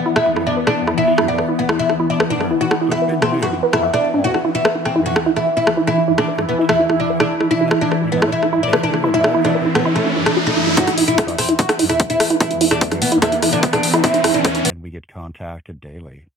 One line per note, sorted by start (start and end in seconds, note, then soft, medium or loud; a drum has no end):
0.00 10.76 E3 medium
0.00 4.26 B3 medium
0.06 0.11 E4 loud
0.16 0.29 E4 medium
0.16 cross-stick medium
0.26 0.31 E4 medium
0.36 0.41 E4 medium
0.36 cross-stick soft
0.47 0.55 D4 medium
0.47 0.50 E5 medium
0.57 0.60 B4 medium
0.67 0.80 D4 medium
0.67 0.72 E4 medium
0.67 cross-stick medium
0.87 0.93 E4 loud
0.87 cross-stick soft
0.98 1.01 E4 medium
0.98 1.10 E4 loud
1.08 1.13 E4 medium
1.18 1.23 E4 loud
1.18 cross-stick medium
1.28 1.41 D4 medium
1.28 1.36 F#5 medium
1.38 1.41 B4 medium
1.38 cross-stick soft
1.49 1.54 E4 medium
1.59 1.67 B3 medium
1.59 1.66 F#5 medium
1.69 1.74 E4 loud
1.69 cross-stick medium
1.79 1.92 E4 medium
1.89 1.95 E4 medium
1.89 cross-stick soft
2.00 2.05 E4 loud
2.10 2.18 D4 medium
2.10 2.13 E5 medium
2.20 2.23 B4 medium
2.20 cross-stick medium
2.30 2.43 D4 medium
2.30 2.35 E4 medium
2.40 cross-stick soft
2.51 2.56 E4 loud
2.61 2.64 E4 medium
2.61 2.74 F#4 medium
2.71 2.76 E4 medium
2.71 cross-stick medium
2.81 2.86 E4 loud
2.91 3.04 E4 medium
2.91 2.99 F#5 medium
2.91 cross-stick soft
3.02 3.05 B4 medium
3.12 3.17 E4 medium
3.22 3.31 C4 medium
3.22 3.30 F#5 medium
3.22 cross-stick medium
3.32 3.37 E4 loud
3.42 3.55 F#4 medium
3.42 cross-stick soft
3.53 3.58 E4 medium
3.63 3.68 B4 medium
3.73 3.82 E4 medium
3.73 cross-stick medium
3.83 3.88 E5 loud
3.94 4.06 D4 medium
3.94 4.01 E4 medium
3.94 cross-stick soft
4.04 4.09 E5 medium
4.14 4.22 D4 loud
4.24 4.27 E4 medium
4.24 10.79 E4 medium
4.24 4.37 F#4 medium
4.34 4.39 E4 medium
4.34 cross-stick soft
4.45 4.50 E4 loud
4.55 4.60 E4 medium
4.55 4.68 E4 medium
4.65 4.68 B4 medium
4.65 cross-stick medium
4.75 4.80 E4 medium
4.85 4.94 C4 medium
4.85 4.93 F#5 medium
4.85 cross-stick soft
4.96 5.01 E4 loud
5.06 5.19 F#4 medium
5.16 5.21 E4 medium
5.16 cross-stick medium
5.26 5.31 E4 loud
5.36 5.45 E4 medium
5.36 5.39 E5 medium
5.36 cross-stick soft
5.47 5.50 B4 medium
5.57 5.62 E4 medium
5.57 5.70 E4 loud
5.67 cross-stick medium
5.77 5.82 E4 loud
5.87 6.00 E4 loud
5.87 5.90 E4 medium
5.87 cross-stick soft
5.98 6.03 E4 medium
6.08 6.13 E4 loud
6.18 6.31 D4 medium
6.18 6.23 E4 medium
6.18 cross-stick medium
6.28 6.31 B4 medium
6.38 6.44 E4 medium
6.38 cross-stick soft
6.49 6.57 B3 medium
6.49 6.56 F#5 medium
6.59 6.64 E4 loud
6.69 6.82 E4 medium
6.69 cross-stick medium
6.79 6.84 E4 medium
6.89 6.95 E4 loud
6.89 cross-stick soft
7.00 7.08 D4 medium
7.00 7.03 E5 medium
7.10 7.13 B4 medium
7.20 7.33 D4 medium
7.20 7.25 E4 medium
7.20 cross-stick medium
7.40 7.46 E4 loud
7.40 cross-stick soft
7.51 7.54 E4 medium
7.51 7.64 E4 loud
7.51 riser medium
7.61 7.66 E4 medium
7.71 7.76 E4 loud
7.71 cross-stick medium
7.81 7.94 D4 medium
7.81 7.86 E4 medium
7.91 7.95 B4 medium
7.91 cross-stick soft
8.02 8.07 E4 medium
8.12 8.20 B3 medium
8.12 8.20 F#5 medium
8.22 8.27 E4 loud
8.22 cross-stick medium
8.32 8.45 E4 medium
8.43 8.48 E4 medium
8.43 cross-stick soft
8.53 8.58 E4 loud
8.63 8.72 D4 medium
8.63 8.66 E5 medium
8.73 8.76 B4 medium
8.73 cross-stick medium
8.83 8.96 D4 medium
8.83 8.88 E4 medium
8.94 cross-stick soft
9.04 9.09 E4 loud
9.14 9.27 E4 medium
9.14 9.17 E4 medium
9.24 9.29 E4 medium
9.24 cross-stick medium
9.34 9.39 E4 loud
9.45 9.57 D4 medium
9.45 9.50 E4 medium
9.45 cross-stick soft
9.55 9.58 B4 medium
9.65 9.70 E4 medium
9.75 9.84 B3 medium
9.75 9.83 F#5 medium
9.75 cross-stick medium
9.85 9.90 E4 loud
9.96 10.08 A3 medium
9.96 cross-stick soft
10.06 10.11 E4 medium
10.16 10.24 E4 medium
10.26 10.35 A3 medium
10.26 cross-stick medium
10.36 10.44 F#4 medium
10.47 10.59 A3 loud
10.47 10.52 D4 medium
10.47 cross-stick soft
10.57 10.62 E4 medium
10.67 10.70 E4 medium
10.77 14.70 E3 medium
10.77 14.06 B3 medium
10.77 10.80 E4 medium
10.77 10.90 F#4 loud
10.77 kick loud
10.77 closed hi-hat loud
10.77 riser medium
10.87 10.92 E4 medium
10.87 cross-stick soft
10.87 closed hi-hat medium
10.98 11.03 E4 loud
10.98 open hi-hat loud
11.08 11.21 E4 medium
11.08 11.13 E4 medium
11.08 closed hi-hat medium
11.18 11.21 B4 medium
11.18 kick loud
11.18 cross-stick medium
11.18 closed hi-hat medium
11.28 11.33 E4 medium
11.28 closed hi-hat medium
11.38 11.47 C4 medium
11.38 11.46 F#5 medium
11.38 cross-stick soft
11.38 open hi-hat loud
11.49 11.54 E4 loud
11.49 closed hi-hat medium
11.59 11.72 F#4 medium
11.59 kick loud
11.59 closed hi-hat loud
11.69 11.74 E4 medium
11.69 cross-stick medium
11.69 closed hi-hat medium
11.79 11.84 E4 loud
11.79 open hi-hat loud
11.89 11.98 E4 medium
11.89 11.93 E5 medium
11.89 cross-stick soft
11.89 closed hi-hat medium
12.00 12.03 B4 medium
12.00 kick loud
12.00 closed hi-hat loud
12.10 12.15 E4 medium
12.10 12.23 E4 loud
12.10 closed hi-hat medium
12.20 cross-stick medium
12.20 open hi-hat loud
12.30 12.35 E4 loud
12.30 closed hi-hat medium
12.40 12.44 E4 medium
12.40 12.53 E4 loud
12.40 kick loud
12.40 cross-stick soft
12.40 closed hi-hat medium
12.51 12.56 E4 medium
12.51 closed hi-hat medium
12.61 12.66 E4 loud
12.61 open hi-hat loud
12.71 12.84 D4 medium
12.71 12.76 E4 medium
12.71 cross-stick medium
12.71 closed hi-hat soft
12.81 12.84 B4 medium
12.81 kick loud
12.81 closed hi-hat medium
12.91 12.97 E4 medium
12.91 cross-stick soft
12.91 closed hi-hat medium
13.02 13.10 B3 medium
13.02 13.09 F#5 medium
13.02 open hi-hat loud
13.12 13.17 E4 loud
13.12 closed hi-hat medium
13.22 13.35 E4 medium
13.22 kick loud
13.22 cross-stick medium
13.22 closed hi-hat medium
13.32 13.37 E4 medium
13.32 closed hi-hat medium
13.42 13.48 E4 medium
13.42 cross-stick soft
13.42 open hi-hat loud
13.53 13.61 D4 medium
13.53 13.56 E5 medium
13.53 closed hi-hat medium
13.63 13.66 B4 medium
13.63 kick loud
13.63 closed hi-hat loud
13.73 13.86 D4 medium
13.73 13.78 E4 medium
13.73 cross-stick medium
13.73 closed hi-hat medium
13.83 open hi-hat loud
13.94 13.99 E4 loud
13.94 cross-stick soft
13.94 closed hi-hat medium
14.04 14.70 E4 medium
14.04 14.17 E4 loud
14.04 kick loud
14.04 closed hi-hat medium
14.14 14.19 E4 medium
14.14 closed hi-hat medium
14.24 14.29 E4 loud
14.24 cross-stick medium
14.24 open hi-hat loud
14.34 14.47 D4 medium
14.34 14.39 E4 medium
14.34 closed hi-hat soft
14.45 14.48 B4 medium
14.45 kick loud
14.45 cross-stick soft
14.45 closed hi-hat medium
14.55 14.60 E4 medium
14.55 closed hi-hat soft
14.65 14.70 B3 medium
14.65 14.70 F#5 medium
14.65 open hi-hat loud